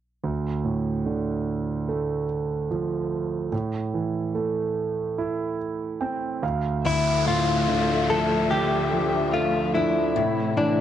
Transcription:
0.24 D2
0.65 A2
1.06 D3
1.88 A3
2.71 F3
3.52 A2
3.94 E3
4.35 A3
5.18 E4
6.01 C4 G5
6.43 D2 F5
6.84 D2 D3 F3 A3 E4 E5, downlifter
7.26 A2 E4 F4
7.68 D3
8.10 F3 A4
8.51 D3 D4 G4
8.93 F3
9.34 A3 F4
9.74 F3 D4 E4
10.16 A2 C3 E3 A3 E4
10.57 E3 D4 E4

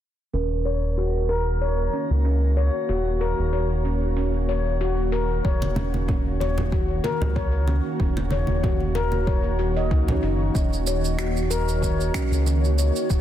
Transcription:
0.33 D#1 D#3 C#4 A#4
0.58 A#3
0.65 C#5
0.98 F#4
1.29 A#4
1.47 F#4
1.57 C#5
1.61 C#5
1.93 C#4
2.10 C#2
2.25 C#4
2.57 C#5
2.89 D#1 F#4
3.21 A#4
3.38 D#1
3.53 C#5
3.85 C#4
4.17 C#4
4.49 C#5
4.81 F#4
5.12 A#4
5.44 D#1 C#5, kick
5.62 muted conga
5.76 C#4, high conga
5.94 high conga
6.08 C#4, kick, low conga
6.40 C#5, muted conga
6.58 muted conga, low conga
6.72 F#4, kick
7.04 A#4, muted conga
7.21 C#2, low conga
7.36 C#5, kick
7.67 C#4, muted conga
8.00 D#1 C#4, kick
8.17 muted conga
8.30 C#5, high conga
8.47 D#1, high conga
8.63 F#4, kick, low conga
8.80 high conga
8.95 A#4, muted conga
9.12 muted conga
9.27 C#5, kick
9.59 F#4
9.77 D#5
9.91 C#2 D#4, kick
10.08 C#4, low conga
10.23 F#1 D#4
10.55 D#1 C#4 D#5, kick, shaker
10.73 shaker
10.87 C#5, shaker
11.05 shaker
11.19 F#4, finger snap, shaker
11.37 shaker
11.50 A#4, shaker
11.69 shaker
11.82 C#5, kick, shaker
12.00 shaker
12.14 C#4, finger snap, kick, shaker
12.31 C#2, shaker
12.47 C#4, shaker
12.64 shaker
12.79 C#5, shaker
12.96 shaker
13.10 D#1 F#4, kick, shaker

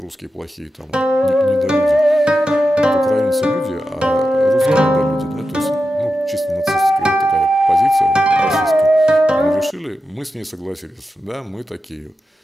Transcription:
0.93 C4 C5
1.69 D4 D5
2.27 D#4
2.47 D4 D5
2.77 D4
2.83 C4
2.88 C5
3.43 D4
4.01 C4 D5
4.08 C5
4.61 C3
4.66 D3 D#3
4.72 G3 G#3
4.77 C4
5.55 D4
5.63 D5
6.67 G4
6.74 G5
7.01 G#5
7.05 G4
7.10 G5
8.15 G4
8.26 C6
8.30 G5 G#5
8.36 D5 D#5
8.42 C5
8.47 G4 G#4
8.53 D#4 D#5
9.08 D#4
9.29 D4 D5

